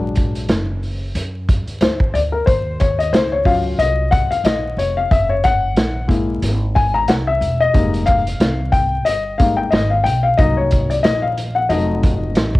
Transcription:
Already playing: upright bass A#1, upright piano F#3 G#3 D4
0.15 kick, closed hi-hat
0.35 closed hi-hat
0.49 upright bass F#1, snare, closed hi-hat
0.83 open hi-hat
1.15 upright bass F#2, closed hi-hat
1.49 kick, closed hi-hat
1.67 muted upright bass stroke, closed hi-hat
1.81 upright bass D2, upright piano C5, snare, closed hi-hat
2.00 kick
2.14 upright bass D2, upright piano D5, closed hi-hat
2.32 upright piano A#4
2.46 upright bass D#2, upright piano C5, kick, closed hi-hat
2.80 upright piano C#5, kick, closed hi-hat
2.99 upright piano D#5, closed hi-hat
3.13 upright bass C#2, upright piano C5, snare, closed hi-hat
3.32 upright piano C#5
3.45 upright piano F#3 C#4 F4 F5, kick, open hi-hat
3.79 upright bass C2, upright piano D#5, closed hi-hat
4.11 upright piano F#5, kick, closed hi-hat
4.31 upright piano F5, muted upright bass stroke, closed hi-hat
4.44 upright bass A#1, upright piano D#5, snare, closed hi-hat
4.77 upright bass F1, upright piano C#5, closed hi-hat
4.97 upright piano F5
5.11 upright bass F#1, upright piano E5, kick, closed hi-hat
5.29 upright piano C#5
5.44 upright piano F#5, kick, closed hi-hat
5.76 upright bass A#1, snare, closed hi-hat
6.08 upright piano G#3 A#3 E4, kick, closed hi-hat
6.42 upright bass G#1, closed hi-hat
6.75 upright piano G#5, kick, closed hi-hat
6.94 upright piano A#5
7.08 upright bass C2, upright piano F#5, snare, closed hi-hat
7.27 upright piano E5
7.41 upright bass E1, closed hi-hat
7.61 upright piano D#5
7.73 upright bass F1, upright piano G3 G#3 A#3 D#4, kick, closed hi-hat
7.94 closed hi-hat
8.06 upright piano F5, kick, closed hi-hat
8.27 closed hi-hat
8.40 upright bass C2, snare, closed hi-hat
8.72 upright piano G5, kick, closed hi-hat
9.05 upright bass G1, upright piano D#5, closed hi-hat
9.38 upright piano G3 G#3 A#3 D#4 F5, kick, closed hi-hat
9.57 upright piano G5
9.71 upright bass G#1, upright piano D#5, snare, closed hi-hat
9.90 upright piano F5
10.04 upright bass B1, upright piano G5, closed hi-hat
10.23 upright piano F5
10.37 upright bass C2, upright piano F#3 A#3 D#4 D#5, kick, closed hi-hat
10.57 upright piano C#5
10.71 kick, closed hi-hat
10.90 upright piano D5, closed hi-hat
11.03 upright bass A#1, upright piano D#5, snare, closed hi-hat
11.22 upright piano F5
11.38 closed hi-hat
11.55 upright piano F#5
11.69 upright bass F1, upright piano F#3 A3 D#4 D#5, closed hi-hat
12.03 kick, closed hi-hat
12.35 upright bass A1, snare, closed hi-hat
12.55 kick

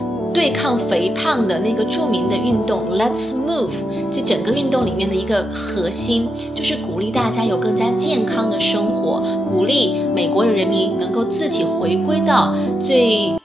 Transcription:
Already playing: grand piano D2 A2 F#3 A3 D4, french horn B3
0.19 grand piano F#3, french horn A3
0.50 grand piano A2
0.80 grand piano D4
1.07 grand piano A3
1.35 grand piano F#3, french horn B3
1.66 grand piano D4
1.94 grand piano F#3
2.22 grand piano A2
2.50 grand piano C#2, french horn A3
2.80 grand piano A3
3.10 grand piano E4
3.39 grand piano A3
3.67 grand piano C#3, french horn G3
3.96 grand piano E4
4.23 french horn F#3, grand piano A3
4.51 grand piano C#3
4.81 grand piano D2
5.09 grand piano A3
5.39 grand piano D4
5.67 grand piano A3
5.98 grand piano A2
6.26 grand piano D4
6.56 grand piano A3
6.87 grand piano A2
7.16 grand piano B2, french horn F#4
7.45 grand piano B3
7.74 grand piano G3
8.03 grand piano D4
8.30 grand piano B3, french horn E4
8.59 grand piano G3
8.88 grand piano B3
9.18 grand piano G3
9.45 grand piano A2, french horn D4
9.75 grand piano F#3
10.04 grand piano C4
10.34 grand piano F#3
10.61 grand piano A3, french horn E4
10.91 grand piano C4, french horn F#4
11.21 grand piano F#3, french horn G4
11.50 grand piano A3, french horn E4
11.79 grand piano G2, french horn F#4
12.09 grand piano G3, french horn E4
12.38 grand piano E3, french horn D4
12.66 grand piano B3, french horn F#4
12.96 grand piano G3, french horn E4
13.25 grand piano E3

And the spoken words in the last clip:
对抗肥胖的那个著名的运动 Let's Move。这整个运动里面的一个核心，就是鼓励大家有更加健康的生活，鼓励美国的人民能够自己回归到最。